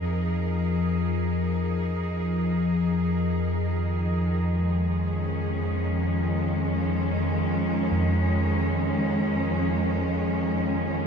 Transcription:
0.00 11.06 F2 medium
0.00 2.97 F3 medium
0.00 11.06 F3 medium
0.00 4.65 D#4 medium
0.00 6.36 G#4 medium
0.00 4.52 A#4 medium
2.96 11.06 F2 medium
3.65 11.06 D#3 medium
4.49 11.06 G#3 medium
4.89 11.06 C#4 medium
7.92 11.06 F2 medium

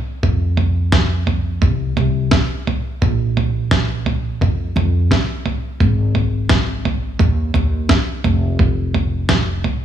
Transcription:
0.23 1.58 F2 loud
0.23 kick loud
0.23 floor tom medium
0.57 floor tom medium
0.92 kick loud
0.92 snare loud
0.92 floor tom medium
1.27 floor tom loud
1.62 1.94 C2 loud
1.62 kick loud
1.62 floor tom loud
1.97 2.29 C2 loud
1.97 floor tom loud
2.31 kick loud
2.31 snare loud
2.31 floor tom loud
2.67 floor tom loud
3.02 4.37 A#1 loud
3.02 kick loud
3.02 floor tom medium
3.37 floor tom medium
3.71 kick loud
3.71 snare loud
3.71 floor tom medium
4.06 floor tom loud
4.41 4.73 F2 medium
4.41 kick loud
4.41 floor tom loud
4.76 5.08 F2 loud
4.76 floor tom medium
5.11 kick loud
5.11 snare loud
5.11 floor tom loud
5.46 floor tom medium
5.80 7.16 G#1 loud
5.80 kick loud
5.80 floor tom medium
6.15 floor tom medium
6.49 kick loud
6.49 snare loud
6.49 floor tom medium
6.85 floor tom loud
7.19 7.52 D#2 loud
7.19 kick loud
7.19 floor tom medium
7.54 7.87 D#2 loud
7.54 floor tom loud
7.89 kick loud
7.89 snare loud
7.89 floor tom medium
8.24 9.61 F1 loud
8.24 floor tom loud
8.59 kick loud
8.59 floor tom medium
8.94 floor tom medium
9.29 kick loud
9.29 snare loud
9.29 floor tom medium
9.64 floor tom medium

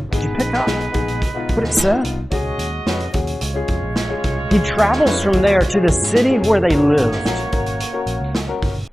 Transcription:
0.11 0.32 G#1 medium
0.11 2.01 G#3 medium
0.11 0.45 B3 medium
0.11 0.46 D#4 medium
0.11 2.02 D#4 medium
0.11 0.46 G#4 medium
0.11 2.01 B4 medium
0.11 kick medium
0.11 closed hi-hat medium
0.39 0.59 A#1 medium
0.39 closed hi-hat medium
0.53 snare soft
0.66 0.87 B1 medium
0.66 0.83 B3 medium
0.66 0.84 D#4 medium
0.66 0.84 G#4 medium
0.66 snare loud
0.66 closed hi-hat medium
0.80 closed hi-hat soft
0.92 1.24 A#1 medium
0.92 1.18 B3 medium
0.92 1.19 D#4 medium
0.92 1.19 G#4 medium
0.92 kick medium
0.92 closed hi-hat medium
1.08 closed hi-hat soft
1.22 kick medium
1.22 closed hi-hat medium
1.35 1.69 B3 medium
1.35 1.69 D#4 medium
1.35 1.69 F4 medium
1.49 1.59 B1 medium
1.49 kick medium
1.49 closed hi-hat medium
1.63 1.93 D#2 medium
1.63 snare soft
1.77 snare loud
1.77 closed hi-hat medium
1.90 2.15 B3 medium
1.90 2.16 D#4 medium
1.90 2.16 F4 medium
2.04 2.24 C2 medium
2.04 closed hi-hat medium
2.31 2.52 C#2 medium
2.31 3.12 G#3 medium
2.31 2.65 C#4 medium
2.31 3.12 F#4 medium
2.31 2.65 F#4 medium
2.31 2.66 G#4 medium
2.31 3.12 D#5 medium
2.31 kick loud
2.31 closed hi-hat medium
2.58 2.78 D#2 medium
2.58 closed hi-hat medium
2.86 3.06 F2 medium
2.86 3.03 C#4 medium
2.86 3.04 F#4 medium
2.86 3.04 B4 medium
2.86 snare medium
2.86 closed hi-hat medium
3.00 closed hi-hat soft
3.13 3.34 D#2 medium
3.13 3.38 C#4 medium
3.13 3.39 F#4 medium
3.13 3.39 G#4 medium
3.13 kick medium
3.13 closed hi-hat medium
3.27 closed hi-hat soft
3.41 3.61 C#2 loud
3.41 6.39 G#3 medium
3.41 6.39 F4 medium
3.41 6.39 C#5 medium
3.41 closed hi-hat medium
3.54 3.88 C#4 medium
3.54 3.89 F4 medium
3.54 3.89 G#4 medium
3.68 3.79 F2 medium
3.68 kick medium
3.68 closed hi-hat soft
3.83 4.13 A#1 medium
3.96 snare loud
3.96 closed hi-hat medium
4.09 4.34 C#4 medium
4.09 4.35 F4 medium
4.09 4.35 G#4 medium
4.23 4.44 C2 medium
4.23 kick medium
4.23 snare soft
4.23 closed hi-hat medium
4.50 4.71 C#2 medium
4.50 4.84 C#4 medium
4.50 4.84 F4 medium
4.50 4.85 G#4 medium
4.50 kick loud
4.50 closed hi-hat medium
4.78 4.98 D#2 medium
4.78 closed hi-hat medium
4.92 snare soft
5.06 5.26 F2 medium
5.06 5.23 C#4 medium
5.06 5.23 F4 medium
5.06 5.24 B4 medium
5.06 snare loud
5.06 closed hi-hat medium
5.20 closed hi-hat soft
5.33 5.64 D#2 medium
5.33 5.58 C#4 medium
5.33 5.59 F4 medium
5.33 5.59 G#4 medium
5.33 kick medium
5.33 closed hi-hat medium
5.47 closed hi-hat soft
5.61 kick medium
5.61 closed hi-hat medium
5.74 6.07 C#4 medium
5.74 6.08 F4 medium
5.74 6.08 G#4 medium
5.88 5.98 F2 medium
5.88 kick medium
5.88 closed hi-hat soft
6.02 6.32 G#2 medium
6.02 snare soft
6.15 snare loud
6.15 closed hi-hat medium
6.29 6.54 C#4 medium
6.29 6.55 F4 medium
6.29 6.55 G#4 medium
6.42 6.63 F1 medium
6.42 closed hi-hat medium
6.69 6.90 F#1 medium
6.69 8.58 A#3 medium
6.69 7.03 C#4 medium
6.69 7.03 F#4 medium
6.69 8.58 F#4 medium
6.69 7.04 A#4 medium
6.69 8.58 C#5 medium
6.69 kick loud
6.69 closed hi-hat medium
6.97 7.17 G#1 medium
6.97 closed hi-hat medium
7.12 snare soft
7.24 7.44 A#1 medium
7.24 7.42 C#4 medium
7.24 7.42 F#4 medium
7.24 7.43 A#4 medium
7.24 snare medium
7.24 closed hi-hat medium
7.39 closed hi-hat soft
7.51 7.82 G#1 medium
7.51 7.77 C#4 medium
7.51 7.77 F#4 medium
7.51 7.78 A#4 medium
7.51 kick medium
7.51 closed hi-hat medium
7.66 closed hi-hat soft
7.80 closed hi-hat medium
7.93 8.26 C#4 medium
7.93 8.27 F#4 medium
7.93 8.27 A#4 medium
8.06 8.17 A#1 medium
8.06 closed hi-hat soft
8.20 8.50 C#2 medium
8.35 snare loud
8.35 closed hi-hat medium
8.47 8.73 C#4 medium
8.47 8.73 F#4 medium
8.47 8.73 A#4 medium
8.62 8.82 G1 medium
8.62 kick medium
8.62 snare soft
8.62 open hi-hat medium

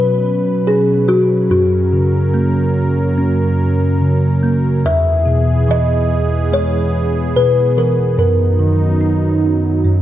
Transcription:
0.00 1.47 B2 soft
0.00 1.49 B2 medium
0.00 1.08 F#3 soft
0.00 4.81 F#3 medium
0.00 0.63 C#4 soft
0.00 4.82 C#4 medium
0.00 0.70 B4 medium
0.00 1.49 B4 medium
0.67 1.49 C#4 soft
0.67 0.86 G#4 medium
1.08 1.49 F#3 soft
1.08 1.50 F#4 medium
1.50 4.80 F#2 medium
1.50 4.81 F#2 medium
1.50 3.97 F#4 medium
1.50 4.81 A#4 medium
1.93 3.55 C#3 soft
2.34 3.97 A#3 soft
3.18 4.81 C#4 soft
4.01 4.82 C#3 soft
4.43 4.83 A#3 soft
4.85 8.14 E2 medium
4.85 8.15 E2 medium
4.85 8.15 E3 medium
4.85 9.81 B3 medium
4.85 8.15 G#4 medium
4.85 5.71 E5 loud
5.26 6.89 B2 soft
5.68 7.31 E3 soft
5.68 6.55 D#5 medium
6.52 8.14 G#3 soft
6.52 7.38 C#5 medium
7.36 8.16 B2 soft
7.36 7.78 B4 medium
7.77 8.17 E3 soft
7.77 8.16 A#4 medium
8.18 9.81 F#2 medium
8.18 10.02 F#2 medium
8.18 10.02 F#3 medium
8.18 9.83 D#4 medium
8.18 10.02 A#4 medium
8.59 9.81 D#3 soft
9.01 9.82 D#4 soft
9.84 10.02 F#2 soft
9.84 10.02 A#3 medium
9.84 10.02 C#4 medium

